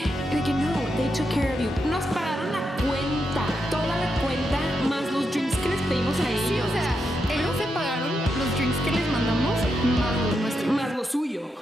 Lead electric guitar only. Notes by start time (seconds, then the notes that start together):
0.07 F#4
3.84 C#5
4.52 C#5
4.86 A4
5.03 F#4
5.38 E4
5.55 F#4
8.95 D#4 D#5
9.46 E4 E5
9.64 F#4 F#5
9.98 D#4 D#5
10.32 C#4 C#5